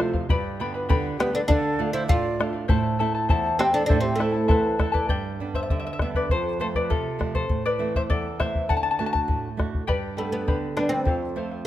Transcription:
Already playing: C3 F4 C5
0.00 F3 A3 C4 A4 C5 F5, bombo rim
0.13 C5 F5, bombo low
0.29 G2 G4 B4 D5 G5 B5, bombo low
0.60 D3 G3 B3 B4 D5 G5 B5
0.74 B4 D5 B5
0.89 D3 G4 B4 D5 G5 B5, bombo low
1.18 D3 G3 B3 G4 B4 D5 G5 B5, bombo rim
1.33 D4 A4 B4 D5 B5
1.48 D3 D4 A4 D5 F5, bombo low
1.79 A3 D4 F4 A4 D5 F5
1.93 E4 C5 D5 F5
2.07 A2 F4 A4 D5 F5, bombo low
2.40 A3 D4 F4 A4 D5 F5, bombo rim
2.53 D5 F5
2.68 A2 E4 A4 C5 E5 A5, bombo low
2.99 A3 C4 E4 A4 E5 A5
3.15 E4 A4 A5
3.29 E2 E4 A4 C5 E5 A5, bombo low
3.59 A3 C4 E4 G4 A4 E5 A5, bombo rim
3.73 D4 E4 A4 A5
3.86 D4 E4 A4 C5 E5, bombo low
3.90 A2 A4 A5
4.00 C4 G4
4.16 A3 E4 E5 A5
4.20 A3 C4 E4 A4, bombo rim
4.32 E4 A4 A5
4.48 E2 E4 A4 B4 C5 E5 A5, bombo low
4.79 A3 C4 E4 A4 E5 A5, bombo rim, bombo low
4.92 E4 A4 B4 D5 A5, bombo low
5.09 G2 D5 G5, bombo low
5.40 G3 B3 D4
5.54 C5 E5, bombo low
5.63 E5
5.70 D3 E5, bombo low
5.80 E5
5.87 E5
5.93 E5
5.99 G3 B3 D4 E5, bombo rim, bombo low
6.14 B4 D5, bombo low
6.29 F2 A4 C5, bombo low
6.60 F3 A3 C4 A4 C5
6.75 B4 D5, bombo low
6.90 C3 F4 A4, bombo low
7.19 F3 A3 C4, bombo rim, bombo low
7.35 A4 C5, bombo low
7.49 A2, bombo low
7.66 B4 D5
7.79 E3 A3 C4
7.96 C5 E5, bombo low
8.10 E2 A4 D5, bombo low
8.40 E3 A3 C4 C5 E5, bombo rim, bombo low
8.55 bombo low
8.69 D3 F#5 A5, bombo low
8.77 A5
8.83 A5
8.91 A5
8.99 A3 D4 F#4 A5
9.06 A5
9.13 A5, bombo low
9.28 A2, bombo low
9.57 A3 D4 F#4, bombo rim, bombo low
9.75 bombo low
9.87 G2 G4 B4 D5 G5 B5, bombo low
10.17 G3 A3 B3 D4 B4 D5 G5 B5
10.32 B3 B4 D5 B5
10.48 D3 G4 B4 D5 G5 B5, bombo low
10.77 G3 B3 D4 B4 D5 G5 B5, bombo rim
10.89 C4 B4 D5 B5
11.05 F2 A4 C5 F5, bombo low
11.36 F3 A3 C4 A4 C5 F5
11.51 C5 F5

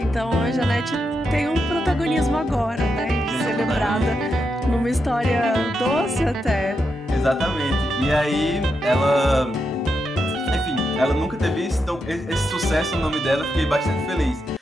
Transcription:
0.00 C2 C3
0.20 muted upright bass stroke
0.32 E2 E3 G3 C4 E4
0.51 C4 E4, muted upright bass stroke
0.62 G2 B2 E4
0.82 muted upright bass stroke
0.94 F2 A2 D4
1.12 F1
1.24 G1 G2 B3
1.43 muted upright bass stroke
1.55 D2 D3 G3 B3 E4 G4
1.74 B3 G4, muted upright bass stroke
1.86 D2 D3 D4
2.04 B3, muted upright bass stroke
2.16 B1 D3 G3 B3 G4
2.34 B3 G4, muted upright bass stroke
2.47 G1 G2
2.66 muted upright bass stroke
2.77 B1 D3 G3 B3 G4
2.96 B3 D4 G4, muted upright bass stroke
3.09 D2 D3 G4
3.28 E4, muted upright bass stroke
3.40 C2 D3 G3 B3 D4 G4
3.58 B1 B3 D4 G4
3.70 G1 G2 B3
3.89 A3, muted upright bass stroke
4.00 D2 D3 G3 B3 G4
4.18 B3 D4 G4, muted upright bass stroke
4.31 D2 B2 B3
4.51 muted upright bass stroke
4.62 C2 C3
4.82 muted upright bass stroke
4.93 D2 D3
5.12 muted upright bass stroke
5.23 F#2 D3 A3 C4 F#4
5.42 C4 D4 F#4, muted upright bass stroke
5.54 A2 E4
5.73 F#4, muted upright bass stroke
5.85 G2 D3 A3 C4 D4 F#4
6.03 F#2 C4 F#4
6.15 G1 G2 B3
6.35 A3, muted upright bass stroke
6.47 D2 D3 G3 B3 G4
6.65 B3 G4, muted upright bass stroke
6.78 D2 D3
6.96 muted upright bass stroke
7.08 B1 D3 G3 B3 G4
7.27 B3 G4, muted upright bass stroke
7.40 G1 G2 B4
7.58 B4, muted upright bass stroke
7.70 B1 G3 B3 D4 G4 D5
7.89 D4 G4 D5, muted upright bass stroke
8.01 E1 D3 E5
8.20 D5, muted upright bass stroke
8.31 G1 G3 B3 D4 G4
8.51 C2 D4 G4
8.63 D2 D3 C5
8.82 A4, muted upright bass stroke
8.93 F#2 D3 A3 C4 F#4
9.11 C4 F#4, muted upright bass stroke
9.24 C2 A2
9.43 muted upright bass stroke
9.54 D2 D3 A3 C4 F#4
9.73 G2 C4 F#4
9.85 D2 D3 C5
10.04 D5, muted upright bass stroke
10.16 F#2 D3 A3 C4 F#4 E5
10.34 C4 F#4 F#5, muted upright bass stroke
10.46 C2 A2 F#5
10.65 muted upright bass stroke
10.77 D2 D3 A3 C4 F#4 D5
10.96 G2 C4 F#4 A4
11.08 D2 D3
11.28 muted upright bass stroke
11.39 F#2 D3 A3 C4 F#4
11.57 C4 F#4, muted upright bass stroke
11.69 C2 B2
11.90 muted upright bass stroke
12.01 D2 A2
12.20 G2
12.32 G1 G2 B4
12.51 B4, muted upright bass stroke
12.62 B1 G3 B3 D4 G4 D5
12.81 D4 G4 D5, muted upright bass stroke
12.93 E1 B2 E5
13.12 D5, muted upright bass stroke
13.24 G1 C3
13.43 C#2 C5
13.54 D2 D3
13.73 A4, muted upright bass stroke
13.84 F#2 D3 A3 C4 F#4
14.04 C4 F#4, muted upright bass stroke
14.16 C2 A2
14.35 muted upright bass stroke
14.47 D2 D3 A3 C4 F#4

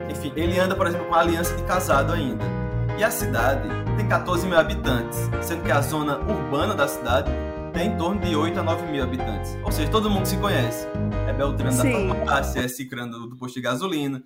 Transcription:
Already playing: F2 C3 G#3 F4 G#4 C5
0.37 F2
0.45 G#2 F4 G#4 C5
0.76 G2
0.94 F4 G4 C5
0.99 G#4
1.09 muted upright bass stroke
1.25 F2 F3 C4 G#4
1.42 F1 F3 C4 F4 G#4 C5
1.72 G1 F3 C4 G#4
1.91 G#1 G#2 D#3 B3 D#4 G#4 B4
2.31 G#1
2.39 B1 D#4 G#4 B4
2.71 A#1
2.89 D#4 G#4 B4
3.05 muted upright bass stroke
3.19 G#1 D#3 B3 G#4
3.37 G1 D#3 B3 D#4 G#4 B4
3.68 G#1 D#3 B3 G#4
3.86 A#1 A#2 A#3 D#4 G4 A#4
4.26 A#1
4.34 D2 D#4 G4 A#4
4.66 C2
4.84 A#1 A#2 D3 D4 F4 A#4
4.99 muted upright bass stroke
5.14 A#1 F3 D4 A#4
5.32 F2 F3 D4 F4 G#4 A#4
5.39 A#4
5.63 A#2 F3 D4 A#4
5.81 D#2 D#3 A#3 D#4 G4 A#4 D#5
6.21 D#2
6.29 D#4 G4 A#4 D#5
6.60 G2
6.77 D#4 G4 A#4 D#5
6.94 muted upright bass stroke
7.08 F2
7.26 D2 D#4 F4 A#4 D#5
7.31 G4
7.56 D#2
7.74 F2 C3 G#3 F4 G#4 C5 E5
7.80 F5
8.13 F2
8.22 G#2 F4 G#4 C5 F5
8.53 G2
8.70 F4 G#4 C5 F5
8.86 muted upright bass stroke
9.01 F2
9.18 F1 F4 G#4 C5 G5
9.49 G1
9.67 G#1 G#2 D#3 B3 D#4 G#4 B4 D5
9.74 D#5
10.07 G#1
10.15 B1 D#4 G#4 A#4 D#5
10.21 B4
10.46 A#1
10.63 D#4 G#4 B4 D#5
10.80 muted upright bass stroke
10.95 G#1
11.11 G1 D#4 G#4 B4 D#5
11.43 G#1
11.60 A#1 A#2 G3 D#4 G4 A#4 D5
11.66 D#5
12.00 A#1
12.08 D2 D#4 F4 A#4 D#5
12.14 G4
12.39 C2
12.56 A#1 A#2 F3 D4 F4 A#4 C5 D5

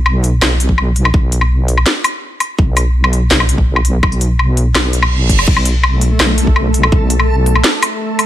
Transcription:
Already playing: B1
0.06 low woodblock
0.24 closed hi-hat
0.41 B1, snare, low woodblock
0.60 closed hi-hat
0.69 kick
0.78 low woodblock
0.96 closed hi-hat
1.05 low woodblock
1.14 B1, kick
1.32 closed hi-hat
1.41 low woodblock
1.68 closed hi-hat
1.77 low woodblock
1.86 snare
2.04 closed hi-hat, low woodblock
2.40 closed hi-hat, low woodblock
2.59 B1, kick
2.77 closed hi-hat, low woodblock
3.04 low woodblock
3.13 closed hi-hat
3.31 B1, snare
3.40 low woodblock
3.49 closed hi-hat
3.58 kick
3.76 low woodblock
3.85 closed hi-hat
4.03 B1, kick, low woodblock
4.12 closed hi-hat
4.21 closed hi-hat
4.39 low woodblock
4.57 closed hi-hat
4.75 B1, snare, reverse cymbal, low woodblock
4.93 closed hi-hat
5.03 low woodblock
5.29 kick, closed hi-hat
5.39 low woodblock
5.47 B1 A3 A4, kick, crash
5.57 low woodblock
5.65 closed hi-hat
5.83 low woodblock
6.01 closed hi-hat
6.20 B1, snare, low woodblock
6.38 closed hi-hat
6.47 kick
6.56 low woodblock
6.74 closed hi-hat
6.83 low woodblock
6.92 B1, kick
7.10 closed hi-hat
7.20 low woodblock
7.46 closed hi-hat
7.55 low woodblock
7.64 snare
7.83 closed hi-hat, low woodblock
8.19 closed hi-hat, low woodblock

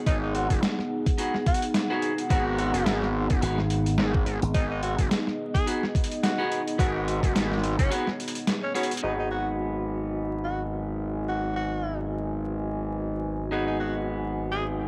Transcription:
Already playing: B3 D#4 G#4
0.06 G#1 D#4 F#5, kick, closed hi-hat
0.23 D#4
0.35 F#4, closed hi-hat
0.50 F#1, kick, closed hi-hat
0.63 snare, closed hi-hat
0.79 snare
1.06 kick, closed hi-hat
1.18 B3 D#4 F#4 G#4, closed hi-hat
1.34 snare
1.46 F#4, kick, closed hi-hat
1.54 closed hi-hat
1.62 closed hi-hat
1.74 snare, closed hi-hat
1.90 B3 D#4 F#4 G#4
2.02 closed hi-hat
2.18 closed hi-hat
2.30 G#1 B3 D#4 F#4 A#4, kick, closed hi-hat
2.59 F#4, closed hi-hat
2.74 F#1, closed hi-hat
2.86 G#1, snare, closed hi-hat
3.02 snare
3.30 F#1, kick, closed hi-hat
3.42 G#1 B3 D#4 F#4 G#4, closed hi-hat
3.58 snare
3.70 closed hi-hat
3.86 closed hi-hat
3.98 G#1, snare
4.14 kick
4.26 G#1, closed hi-hat
4.42 G#1, closed hi-hat
4.54 G#1 D#4 D#5, kick, closed hi-hat
4.70 D#4
4.83 F#4, closed hi-hat
4.99 F#1, kick, closed hi-hat
5.11 snare, closed hi-hat
5.27 snare
5.54 G#4, kick, closed hi-hat
5.66 B3 D#4 F#4 G#4, closed hi-hat
5.83 snare
5.95 kick, closed hi-hat
6.04 closed hi-hat
6.11 closed hi-hat
6.23 F#4, snare, closed hi-hat
6.38 B3 D#4 F#4 G#4
6.52 closed hi-hat
6.67 closed hi-hat
6.78 G#1 B3 D#4 F#4 A#4, kick, closed hi-hat
6.95 F#4
7.08 closed hi-hat
7.23 F#1, kick, closed hi-hat
7.35 G#1, snare, closed hi-hat
7.52 snare
7.58 snare
7.64 snare, closed hi-hat
7.71 snare
7.79 F#1 C#4, kick, closed hi-hat
7.91 B3 D#4 F#4 G#4, closed hi-hat
8.07 snare
8.20 closed hi-hat
8.28 closed hi-hat
8.35 closed hi-hat
8.47 snare, closed hi-hat
8.63 C#4
8.74 B3 C#4 D#4 F#4 G#4, closed hi-hat
8.83 closed hi-hat
8.91 closed hi-hat
8.97 closed hi-hat
9.03 G#1 B3 D#4 F#4 G#4 B4 D#5 G#5, crash
9.19 D#4
9.31 F#4
10.44 F#4
11.28 F#4
11.56 F#4
13.51 B3 D#4 F#4 G#4
13.67 D#4
13.80 F#4
14.52 G#4

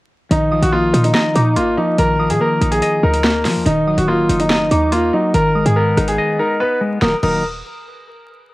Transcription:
0.31 A#1 D#3 D#4, closed hi-hat
0.51 F3 D#6
0.62 A#1 F#4, closed hi-hat
0.72 A#3 F4
0.94 A#2 D#4, closed hi-hat
1.04 D#4, closed hi-hat
1.14 D#5 A#5, snare
1.35 A#2 D#4 D6, closed hi-hat
1.56 G#1 A#3 F4, closed hi-hat
1.77 F3 D#4
1.98 A#1 D#3 A#4, closed hi-hat
2.19 F3 D#6
2.30 A#2 G#4, closed hi-hat
2.40 A#3 A#4
2.61 A#1 D#4, closed hi-hat
2.71 G#4, closed hi-hat
2.82 D#5, closed hi-hat
3.03 D2 D#4 A#4
3.14 closed hi-hat
3.24 A#3, snare
3.45 F3, snare, open hi-hat
3.56 D2
3.66 D#1 D#3 D#4, closed hi-hat
3.87 F#3 D#6
3.98 D1 F#4, closed hi-hat
4.08 A#3 F4
4.29 F#1 D#4, closed hi-hat
4.40 D#4, closed hi-hat
4.50 D#5 A#5, snare
4.71 D#2 D#4 D6, closed hi-hat
4.92 A#3 F4, closed hi-hat
5.13 F#3 D#4
5.34 G#1 D#3 A#4, closed hi-hat
5.55 G#3 D#6
5.65 G#2 G#4, closed hi-hat
5.76 B3 A#4
5.97 G#1 D#4, cross-stick, closed hi-hat
6.08 G#4, closed hi-hat
6.18 D#5
6.39 D#4 A#4
6.60 B3 B4
6.81 G#3
7.02 D#1 D#3 F#3 A#3 D#4 A#4 D#6, snare
7.23 D#1 D#3 F#3 A#3 D#4 A#4 D#6, crash

